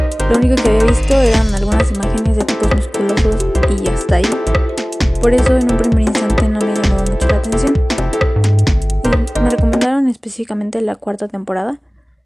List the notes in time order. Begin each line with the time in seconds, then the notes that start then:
Already playing: G#4 C5 G5 C6
0.12 closed hi-hat
0.19 G#1 D#4 G4 A#4 C5, closed hi-hat
0.34 closed hi-hat, high bongo
0.42 kick, reverse cymbal
0.57 D#4 G4 A#4 C5, snare, closed hi-hat
0.65 G#1, closed hi-hat, high bongo
0.80 D#4 G4 A#4 C5, closed hi-hat
0.88 C5, kick, cross-stick
1.03 closed hi-hat
1.11 snare, closed hi-hat
1.26 closed hi-hat
1.34 F1 F4, kick, snare, crash
1.49 closed hi-hat
1.57 E5, closed hi-hat
1.72 C2 C4 E4 G4 A4, closed hi-hat
1.77 G5, kick, cross-stick
1.95 closed hi-hat
2.02 F1 C4 E4 G4 A4 C5 A5, closed hi-hat
2.18 closed hi-hat
2.26 kick
2.40 closed hi-hat, high bongo
2.48 C4 E4 G4 A4 C5, snare, closed hi-hat
2.63 A1 C4 E4 G4 A4, closed hi-hat
2.71 kick, cross-stick, high bongo
2.94 C4 E4 G4 A4, closed hi-hat
3.09 C4 E4 G4 A4, closed hi-hat
3.17 F1, kick, snare
3.32 closed hi-hat
3.40 G4, closed hi-hat
3.55 C2 C4 E4 G4 C5, closed hi-hat
3.63 kick, cross-stick
3.78 closed hi-hat
3.86 F1 C4 E4 G4 A4, closed hi-hat
4.01 closed hi-hat
4.09 C5, kick
4.23 C4 E4 G4 A4 C5, snare, closed hi-hat
4.32 closed hi-hat, high bongo
4.47 A1 C4 E4 G4 A4, closed hi-hat
4.55 kick, cross-stick
4.69 C5
4.77 C5, snare, closed hi-hat
4.92 closed hi-hat
5.00 F1, kick, snare
5.15 closed hi-hat
5.23 closed hi-hat
5.38 C2 C4 E4 G4 A4, closed hi-hat
5.46 kick, cross-stick
5.61 closed hi-hat
5.69 F1 C4 E4 G4 A4 C5, closed hi-hat
5.84 closed hi-hat
5.92 kick
6.07 closed hi-hat, high bongo
6.15 C4 E4 G4 A4 C5, snare, closed hi-hat
6.30 A1 C4 E4 G4 A4, closed hi-hat
6.38 kick, cross-stick, high bongo
6.61 C4 E4 G4 A4, closed hi-hat
6.76 C4 E4 G4 A4, closed hi-hat
6.84 F1, kick, snare
6.98 closed hi-hat
7.06 C5, closed hi-hat
7.21 C2 C4 E4 G4 C5, closed hi-hat
7.29 kick, cross-stick
7.44 closed hi-hat
7.52 F1 C4 E4 G4 A4, closed hi-hat
7.67 closed hi-hat, high bongo
7.75 kick
7.90 C4 E4 G4 A4, snare, closed hi-hat
7.98 F1, closed hi-hat, high bongo
8.13 C4 E4 G4 A4, closed hi-hat
8.21 A4, kick, cross-stick
8.36 G#2
8.44 G#4, snare, closed hi-hat
8.59 C5 A#5, closed hi-hat
8.67 G#1, kick, snare
8.82 closed hi-hat
8.90 closed hi-hat
9.04 D#1 D#4 G4 A#4 C5, closed hi-hat
9.13 kick, cross-stick
9.27 closed hi-hat
9.35 G#1 D#4 G4 A#4 C5 D#5, closed hi-hat
9.50 closed hi-hat
9.58 kick
9.73 closed hi-hat, high bongo
9.81 D#4 G4 A#4 C5 D#5, snare, closed hi-hat